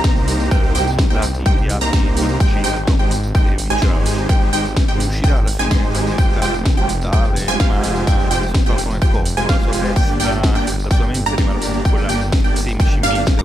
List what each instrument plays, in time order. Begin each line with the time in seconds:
0.04 detuned saw bass C2, supersaw synth A#3 D#4 G4 C5 A#5, synth pluck A#5, kick, snare, tambourine
0.16 tambourine
0.28 open hi-hat, tambourine
0.40 tambourine
0.51 detuned saw bass C2, supersaw synth A#3 D#4 G4 C5 G5, synth pluck G5, kick, tambourine
0.64 tambourine
0.75 detuned saw bass C2, supersaw synth A#3 D#4 G4 C5 G5, synth pluck G5, open hi-hat, tambourine
0.87 tambourine
0.99 kick, snare, tambourine
1.10 detuned saw bass C2, supersaw synth A#3 D#4 G4 C5 G5, synth pluck G5, tambourine
1.22 open hi-hat, tambourine
1.35 tambourine
1.46 detuned saw bass C2, supersaw synth A#3 D#4 G4 C5 G5, synth pluck G5, kick, tambourine
1.58 tambourine
1.69 open hi-hat, tambourine
1.81 detuned saw bass C2, supersaw synth A#3 D#4 G4 C5 A#5, synth pluck A#5, open hi-hat, tambourine
1.93 detuned saw bass C2, supersaw synth A#3 D#4 G4 C5 A#5, synth pluck A#5, kick, snare, tambourine
2.05 tambourine
2.17 open hi-hat, tambourine
2.29 tambourine
2.40 detuned saw bass G#1, supersaw synth G#3 D#4 G4 C5 G5, synth pluck G5, kick, tambourine
2.53 tambourine
2.64 detuned saw bass G#1, supersaw synth G#3 D#4 G4 C5 G5, synth pluck G5, open hi-hat, tambourine
2.76 tambourine
2.87 kick, snare, tambourine
2.99 detuned saw bass G#1, supersaw synth G#3 D#4 G4 C5 G5, synth pluck G5, tambourine
3.11 open hi-hat, tambourine
3.23 tambourine
3.35 detuned saw bass G#1, supersaw synth G#3 D#4 G4 C5 G5, synth pluck G5, kick, tambourine
3.47 tambourine
3.58 open hi-hat, tambourine
3.70 detuned saw bass G#1, supersaw synth G#3 D#4 G4 C5 G#5, synth pluck G#5, open hi-hat, tambourine
3.82 detuned saw bass G#1, supersaw synth G#3 D#4 G4 C5 G#5, synth pluck C6, kick, snare, tambourine
3.94 tambourine
4.06 open hi-hat, tambourine
4.18 tambourine
4.29 detuned saw bass G#1, supersaw synth G#3 D#4 G4 C5 G5, synth pluck G5, kick, tambourine
4.42 tambourine
4.53 detuned saw bass G#1, supersaw synth G#3 D#4 G4 C5 G5, synth pluck G5, open hi-hat, tambourine
4.65 tambourine
4.76 kick, snare, tambourine
4.88 detuned saw bass G#1, supersaw synth G#3 D#4 G4 C5 G5, synth pluck G5, tambourine
5.00 open hi-hat, tambourine
5.13 tambourine
5.24 detuned saw bass G#1, supersaw synth G#3 D#4 G4 C5 G5, synth pluck G5, kick, tambourine
5.36 tambourine
5.47 open hi-hat, tambourine
5.59 detuned saw bass G#1, supersaw synth G#3 D#4 G4 C5 G#5, synth pluck G#5, open hi-hat, tambourine
5.71 detuned saw bass G#1, supersaw synth G#3 D#4 G4 C5 G#5, synth pluck C6, kick, snare, tambourine
5.83 tambourine
5.95 open hi-hat, tambourine
6.07 tambourine
6.18 detuned saw bass F1, supersaw synth G#3 F4 G4 C5 G5, synth pluck G5, kick, tambourine
6.31 tambourine
6.42 detuned saw bass F1, supersaw synth G#3 F4 G4 C5 G5, synth pluck G5, open hi-hat, tambourine
6.54 tambourine
6.65 kick, snare, tambourine
6.77 detuned saw bass F1, supersaw synth G#3 F4 G4 C5 G5, synth pluck G5, tambourine
6.89 open hi-hat, tambourine
7.01 tambourine
7.13 detuned saw bass F1, supersaw synth G#3 F4 G4 C5 G5, synth pluck G5, kick, tambourine
7.25 tambourine
7.36 open hi-hat, tambourine
7.48 detuned saw bass F1, supersaw synth G#3 F4 G4 C5 G#5, synth pluck G#5, open hi-hat, tambourine
7.60 detuned saw bass F1, supersaw synth G#3 F4 G4 C5 G#5, synth pluck F5, kick, snare, tambourine
7.72 tambourine
7.84 open hi-hat, tambourine
7.96 tambourine
8.07 detuned saw bass F1, supersaw synth G#3 F4 G4 C5 G5, synth pluck G5, kick, tambourine
8.19 tambourine
8.31 detuned saw bass F1, supersaw synth G#3 F4 G4 C5 G5, synth pluck G5, open hi-hat, tambourine
8.43 tambourine
8.54 kick, snare, tambourine
8.66 detuned saw bass F1, supersaw synth G#3 F4 G4 C5 G5, synth pluck G5, tambourine
8.78 open hi-hat, tambourine
8.90 tambourine
9.02 detuned saw bass F1, supersaw synth G#3 F4 G4 C5 G5, synth pluck G5, kick, tambourine
9.14 tambourine
9.25 open hi-hat, tambourine
9.37 detuned saw bass F1, supersaw synth G#3 F4 G4 C5 G#5, synth pluck G#5, open hi-hat, tambourine
9.49 detuned saw bass F1, supersaw synth G#3 F4 G4 C5 G#5, synth pluck F5, kick, snare, tambourine
9.61 tambourine
9.73 open hi-hat, tambourine
9.85 tambourine
9.96 detuned saw bass G1, supersaw synth A#3 D4 G4 D5 G5, synth pluck G5, kick, tambourine
10.09 tambourine
10.20 detuned saw bass G1, supersaw synth A#3 D4 G4 D5 G5, synth pluck G5, open hi-hat, tambourine
10.32 tambourine
10.43 kick, snare, tambourine
10.55 detuned saw bass G1, supersaw synth A#3 D4 G4 D5 G5, synth pluck G5, tambourine
10.67 open hi-hat, tambourine
10.79 tambourine
10.91 detuned saw bass G1, supersaw synth A#3 D4 G4 D5 G5, synth pluck G5, kick, tambourine
11.03 tambourine
11.14 open hi-hat, tambourine
11.26 detuned saw bass G1, supersaw synth A#3 D4 G4 D5 A#5, synth pluck A#5, open hi-hat, tambourine
11.38 detuned saw bass G1, supersaw synth A#3 D4 G4 D5 A#5, synth pluck A#5, kick, snare, tambourine
11.50 tambourine
11.62 open hi-hat, tambourine
11.74 tambourine
11.85 detuned saw bass G1, supersaw synth A#3 D4 G4 D5 G5, synth pluck G5, kick, tambourine
11.98 tambourine
12.09 detuned saw bass G1, supersaw synth A#3 D4 G4 D5 G5, synth pluck G5, open hi-hat, tambourine
12.21 tambourine
12.32 kick, snare, tambourine
12.44 detuned saw bass G1, supersaw synth A#3 D4 G4 D5 G5, synth pluck G5, tambourine
12.56 open hi-hat, tambourine
12.68 tambourine
12.80 detuned saw bass G1, supersaw synth A#3 D4 G4 D5 G5, synth pluck G5, kick, tambourine
12.92 tambourine
13.03 detuned saw bass G1, supersaw synth A#3 D4 G4 D5 F5, synth pluck F5, snare, open hi-hat, tambourine
13.15 open hi-hat, tambourine
13.27 kick, snare, tambourine